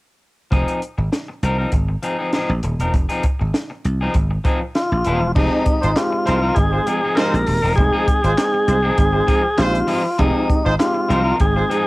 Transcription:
0.51 slap bass F1, clean electric guitar F3 C4 D#4 G#4, kick, closed hi-hat
0.68 closed hi-hat
0.82 closed hi-hat
0.98 slap bass G#1, muted clean electric guitar stroke
1.12 muted clean electric guitar stroke, snare, closed hi-hat
1.28 muted clean electric guitar stroke
1.43 slap bass C2, clean electric guitar F3 C4 D#4 A#4, closed hi-hat
1.58 clean electric guitar F3 C4 D#4 A#4
1.72 slap bass G#1, muted clean electric guitar stroke, kick, closed hi-hat
1.89 muted clean electric guitar stroke
2.03 clean electric guitar F3 C4 D#4 G#4, closed hi-hat
2.19 clean electric guitar F3 C4 D#4 G#4
2.33 clean electric guitar F3 C4 D#4 G#4, snare, closed hi-hat
2.49 slap bass A#1
2.63 slap bass D#1, muted clean electric guitar stroke, closed hi-hat
2.79 slap bass E1, clean electric guitar F3 C4 D#4 A#4, closed hi-hat
2.94 slap bass F1, muted clean electric guitar stroke, kick, closed hi-hat
3.09 clean electric guitar F3 C4 D#4 G#4, closed hi-hat
3.23 muted clean electric guitar stroke, kick, closed hi-hat
3.40 slap bass G#1, muted clean electric guitar stroke
3.54 muted clean electric guitar stroke, snare, closed hi-hat
3.70 muted clean electric guitar stroke
3.85 slap bass C2, closed hi-hat
4.01 clean electric guitar F3 C4 D#4 G#4
4.14 slap bass G#1, muted clean electric guitar stroke, kick, closed hi-hat
4.31 muted clean electric guitar stroke
4.44 clean electric guitar F3 C4 D#4 G#4, kick, closed hi-hat
4.61 muted clean electric guitar stroke
4.75 tonewheel organ F4, muted clean electric guitar stroke, snare, closed hi-hat
4.92 slap bass A#1, muted clean electric guitar stroke
5.04 slap bass D#1, clean electric guitar F3 C4 D#4 G#4, closed hi-hat
5.21 slap bass E1, muted clean electric guitar stroke
5.35 slap bass F1, clean electric guitar F3 C4 D#4 G#4, tine electric piano G#3 C4 D#4 G4, tonewheel organ D#4, kick, crash
5.66 kick, closed hi-hat
5.82 slap bass G#1, horn section G#3 F4 C5, muted clean electric guitar stroke, closed hi-hat
5.96 tine electric piano G#3 C4 D#4 G4, tonewheel organ F4, muted clean electric guitar stroke, snare, clap, closed hi-hat
6.12 muted clean electric guitar stroke
6.26 slap bass C2, clean electric guitar F3 C4 D#4 A#4, horn section G#3 F4 C5, closed hi-hat
6.42 clean electric guitar F3 C4 D#4 A#4
6.55 slap bass G#1, tine electric piano G#3 C4 D#4 G#4, tonewheel organ G#4, kick, closed hi-hat
6.73 horn section G#3 F4 C5, muted clean electric guitar stroke
6.87 clean electric guitar F3 C4 D#4 G#4, closed hi-hat
7.03 clean electric guitar F3 C4 D#4 G#4
7.15 clean electric guitar F3 C4 D#4 G#4, horn section G#3 F4 C5, tine electric piano G#3 C4 D#4 G4, tonewheel organ A#4, snare, clap, closed hi-hat
7.34 slap bass A#1, closed hi-hat
7.46 slap bass D#1, muted clean electric guitar stroke, open hi-hat
7.62 slap bass E1, clean electric guitar F3 C4 D#4 A#4
7.76 slap bass F1, tine electric piano G#3 C4 D#4 G#4, tonewheel organ G#4, kick, closed hi-hat
7.93 clean electric guitar F3 C4 D#4 G#4
8.08 kick, closed hi-hat
8.23 slap bass G#1, horn section G#3 F4 C5, muted clean electric guitar stroke, closed hi-hat
8.37 tine electric piano G#3 C4 D#4 G#4, muted clean electric guitar stroke, snare, clap, closed hi-hat
8.54 muted clean electric guitar stroke
8.68 slap bass C2, horn section G#3 F4 C5, closed hi-hat
8.83 clean electric guitar F3 C4 D#4 G#4
8.98 slap bass G#1, tine electric piano G#3 C4 D#4 G#4, muted clean electric guitar stroke, kick, closed hi-hat
9.13 horn section G#3 F4 C5, muted clean electric guitar stroke
9.27 clean electric guitar F3 C4 D#4 G#4, kick, closed hi-hat
9.43 muted clean electric guitar stroke
9.57 slap bass A#1, tine electric piano G#3 C4 D#4 G4, horn section G#3 F4 C5, tonewheel organ F4, muted clean electric guitar stroke, snare, clap, closed hi-hat
9.73 muted clean electric guitar stroke, closed hi-hat
9.87 clean electric guitar F3 C4 D#4 G#4, open hi-hat
10.03 muted clean electric guitar stroke
10.18 slap bass F1, clean electric guitar F3 C4 D#4 G#4, tine electric piano G#3 C4 D#4 G4, tonewheel organ D#4, kick, closed hi-hat
10.50 kick, closed hi-hat
10.65 slap bass G#1, horn section G#3 F4 C5, muted clean electric guitar stroke
10.78 tine electric piano G#3 C4 D#4 G4, tonewheel organ F4, muted clean electric guitar stroke, snare, clap, closed hi-hat
10.94 muted clean electric guitar stroke
11.09 slap bass C2, clean electric guitar F3 C4 D#4 A#4, horn section G#3 F4 C5, closed hi-hat
11.24 clean electric guitar F3 C4 D#4 A#4
11.40 slap bass G#1, tine electric piano G#3 C4 D#4 G#4, tonewheel organ G#4, muted clean electric guitar stroke, kick, closed hi-hat
11.56 horn section G#3 F4 C5, muted clean electric guitar stroke
11.70 clean electric guitar F3 C4 D#4 G#4, closed hi-hat

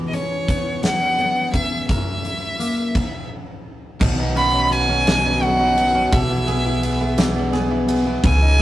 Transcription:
Already playing: steel-string acoustic guitar E3 B3
0.08 violin D#5
0.12 steel-string acoustic guitar C#4, violin C#5, closed hi-hat
0.48 steel-string acoustic guitar B3, kick, closed hi-hat
0.83 steel-string acoustic guitar C#4, violin F#5, snare, closed hi-hat
1.18 steel-string acoustic guitar B3, closed hi-hat
1.53 steel-string acoustic guitar C#4, violin E5, kick, closed hi-hat
1.88 steel-string acoustic guitar F#2, violin E5, kick, closed hi-hat
2.25 steel-string acoustic guitar E4, closed hi-hat
2.59 steel-string acoustic guitar A#3, closed hi-hat
2.95 kick, crash
4.00 upright bass B1, steel-string acoustic guitar B2, clean electric guitar D#3, kick, crash
4.18 clean electric guitar B3, steel-string acoustic guitar D#4
4.35 steel-string acoustic guitar C#4, clean electric guitar F#4, violin B5, ride
4.53 clean electric guitar C#4, steel-string acoustic guitar D#4
4.71 clean electric guitar B3, steel-string acoustic guitar F#4, violin G#5, ride
4.89 steel-string acoustic guitar C#4, clean electric guitar C#4
5.06 steel-string acoustic guitar B2, clean electric guitar D#3, snare, ride
5.24 clean electric guitar B3, steel-string acoustic guitar D#4
5.41 steel-string acoustic guitar C#4, clean electric guitar F#4, violin F#5, ride
5.59 clean electric guitar C#4, steel-string acoustic guitar D#4
5.77 clean electric guitar B3, steel-string acoustic guitar F#4, ride
5.95 clean electric guitar C#4, steel-string acoustic guitar C#4
6.12 upright bass B1, steel-string acoustic guitar B2, clean electric guitar E3, violin E5, kick, ride
6.30 clean electric guitar B3, steel-string acoustic guitar E4
6.47 steel-string acoustic guitar B3, clean electric guitar G#4, ride
6.65 clean electric guitar E4, steel-string acoustic guitar E4
6.83 clean electric guitar B3, steel-string acoustic guitar G#4, ride
7.01 steel-string acoustic guitar B3, clean electric guitar E4
7.18 steel-string acoustic guitar B2, clean electric guitar E3, snare, ride
7.36 clean electric guitar B3, steel-string acoustic guitar E4
7.53 steel-string acoustic guitar B3, clean electric guitar G#4, snare, ride
7.71 clean electric guitar E4, steel-string acoustic guitar E4
7.88 clean electric guitar B3, steel-string acoustic guitar G#4, ride
8.06 steel-string acoustic guitar B3, clean electric guitar E4
8.23 upright bass C#2, steel-string acoustic guitar C#3, clean electric guitar E3, violin G#5, kick, ride
8.42 clean electric guitar G#3, steel-string acoustic guitar D#4

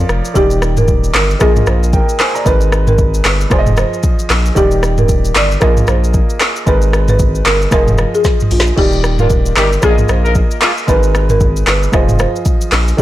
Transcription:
Already playing: grand piano F3 F4 A#4 C#5 D5
0.09 sub bass F1, cross-stick, shaker
0.25 shaker
0.34 sub bass D#1, grand piano D#3 D#4 G4 D5, marimba G4, kick, shaker
0.50 shaker
0.62 cross-stick, shaker
0.77 marimba A#4, mid tom, shaker
0.88 kick, shaker
1.04 shaker
1.14 sub bass G1, marimba A#4, cross-stick, clap, open hi-hat, shaker
1.30 shaker
1.39 sub bass A#1, grand piano A#3 F4 G#4 D#5, marimba G#4, kick, cross-stick, shaker
1.56 mid tom, shaker
1.66 sub bass A#1, marimba C5, cross-stick, shaker
1.83 shaker
1.93 grand piano A#4 G5, kick, shaker
2.09 shaker
2.20 grand piano C5 G#5, cross-stick, clap, open hi-hat, shaker
2.35 grand piano D5 A#5, shaker
2.45 sub bass G#1, grand piano G#3 D#4 A#4 B4, marimba B4, kick, shaker
2.61 shaker
2.72 cross-stick, shaker
2.87 marimba A#4, mid tom, shaker
2.98 kick, shaker
3.14 shaker
3.25 sub bass G1, marimba B4, cross-stick, clap, open hi-hat, shaker
3.41 shaker
3.50 sub bass F1, grand piano F3 F4 G#4 D5, marimba C5, kick, cross-stick, shaker
3.59 grand piano D#5
3.66 mid tom, shaker
3.77 marimba C5, cross-stick, shaker
3.93 shaker
4.03 kick, shaker
4.19 shaker
4.30 sub bass A#1, cross-stick, clap, open hi-hat, shaker
4.46 shaker
4.55 sub bass D#1, grand piano D#3 D#4 G4 D5, marimba G4, kick, shaker
4.71 shaker
4.83 cross-stick, shaker
4.98 marimba A#4, mid tom, shaker
5.09 kick, shaker
5.25 shaker
5.35 sub bass G1, marimba D5, cross-stick, clap, open hi-hat, shaker
5.51 shaker
5.60 sub bass A#1, grand piano A#3 F4 G#4 D#5, marimba A#4, kick, cross-stick, shaker
5.77 mid tom, shaker
5.87 sub bass A#1, marimba C5, cross-stick, shaker
6.04 shaker
6.14 kick, shaker
6.30 shaker
6.40 cross-stick, clap, open hi-hat, shaker
6.56 shaker
6.66 sub bass G#1, grand piano G#3 D#4 A#4 B4, marimba B4, kick, shaker
6.82 shaker
6.93 cross-stick, shaker
7.08 marimba B4, mid tom, shaker
7.19 kick, shaker
7.35 shaker
7.46 sub bass G1, marimba A#4, cross-stick, clap, open hi-hat, shaker
7.62 shaker
7.71 sub bass F1, grand piano F3 F4 G#4 D#5, marimba A#4, kick, cross-stick, shaker
7.88 mid tom, shaker
7.98 cross-stick, shaker
8.15 marimba G#4, shaker
8.24 kick, snare, shaker
8.40 mid tom, shaker
8.51 sub bass A#1, marimba F4, open hi-hat, shaker
8.60 snare
8.67 shaker
8.76 sub bass D#1, grand piano D#3 D#4 G4 D5, marimba G4, kick, crash
8.92 shaker
9.04 cross-stick, shaker
9.19 horn section A#3 D4 F4, marimba A#4, mid tom, shaker
9.30 kick, shaker
9.46 shaker
9.56 sub bass G1, horn section G3 D#4 G4, marimba A#4, cross-stick, clap, open hi-hat, shaker
9.73 shaker
9.81 sub bass A#1, grand piano A#3 F4 G#4 D5, horn section D#4 F4 G#4, marimba G#4, kick, cross-stick, shaker
9.90 grand piano D#5
9.98 mid tom, shaker
10.08 sub bass A#1, marimba C5, cross-stick, shaker
10.24 horn section D#4 F4 A#4, shaker
10.35 kick, shaker
10.51 shaker
10.62 horn section G#3 A#3 F4, cross-stick, clap, open hi-hat, shaker
10.77 shaker
10.87 sub bass G#1, grand piano G#3 D#4 A#4 B4, marimba B4, kick, shaker
11.03 shaker
11.15 cross-stick, shaker
11.29 marimba A#4, mid tom, shaker
11.40 kick, shaker
11.56 shaker
11.67 sub bass G1, marimba B4, cross-stick, clap, open hi-hat, shaker
11.83 shaker
11.92 sub bass F1, grand piano F3 F4 G#4 D#5, marimba C5, kick, cross-stick, shaker
12.09 mid tom, shaker
12.19 marimba C5, cross-stick, shaker
12.36 shaker
12.45 kick, shaker
12.61 shaker
12.72 sub bass A#1, cross-stick, clap, open hi-hat, shaker
12.88 shaker
12.97 sub bass D#1, grand piano D#3 D#4, kick, shaker

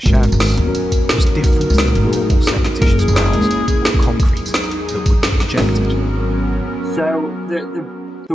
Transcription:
0.03 upright bass G#1, analog synth pad F#3 B3 C#4 A#4, tine electric piano B3 C#4 F#4, kick, closed hi-hat, tambourine
0.09 tine electric piano A#4
0.15 closed hi-hat
0.23 closed hi-hat, tambourine
0.32 upright bass G#1, tambourine
0.40 snare, closed hi-hat, tambourine
0.49 tambourine
0.57 upright bass D#2, closed hi-hat
0.66 tine electric piano B3 C#4 F#4 A#4
0.75 closed hi-hat, tambourine
0.92 kick, closed hi-hat, tambourine
1.09 snare, closed hi-hat, tambourine
1.18 kick
1.27 closed hi-hat
1.41 tine electric piano B3 D#4 F#4, analog synth pad D#4, kick, closed hi-hat, tambourine
1.46 tine electric piano A#4
1.53 closed hi-hat
1.61 closed hi-hat, tambourine
1.70 upright bass C#2, tambourine
1.78 snare, closed hi-hat, tambourine
1.87 tambourine
1.95 upright bass G#1, closed hi-hat
2.03 tine electric piano B3 D#4 F#4 G#4
2.13 closed hi-hat, tambourine
2.30 kick, closed hi-hat, tambourine
2.47 snare, closed hi-hat, tambourine
2.56 kick
2.64 snare, closed hi-hat
2.79 upright bass F#1, analog synth pad G#3 E4, tine electric piano A#3 C#4 E4, alto saxophone A#4, kick, closed hi-hat, tambourine
2.84 tine electric piano G#4
2.91 closed hi-hat
2.99 alto saxophone G#4, closed hi-hat, tambourine
3.08 upright bass F#1, tambourine
3.16 snare, closed hi-hat, tambourine
3.25 tambourine
3.33 upright bass C#2, closed hi-hat
3.41 tine electric piano A#3 C#4 E4 G#4
3.51 closed hi-hat, tambourine
3.68 kick, closed hi-hat, tambourine
3.85 snare, closed hi-hat, tambourine
3.94 kick
4.02 closed hi-hat
4.20 analog synth pad E2 F#3 D#4 G#4, kick, closed hi-hat, tambourine
4.29 closed hi-hat
4.37 closed hi-hat, tambourine
4.46 tambourine
4.54 snare, closed hi-hat, tambourine
4.63 tambourine
4.71 closed hi-hat
4.89 closed hi-hat, tambourine
5.06 kick, closed hi-hat, tambourine
5.23 snare, closed hi-hat, tambourine
5.32 kick
5.40 snare, closed hi-hat
5.54 tine electric piano B3 C#4, analog synth pad B3 A#4, snare, open hi-hat
5.58 upright bass G#1, analog synth pad F#3 C#4, tine electric piano F#4 A#4

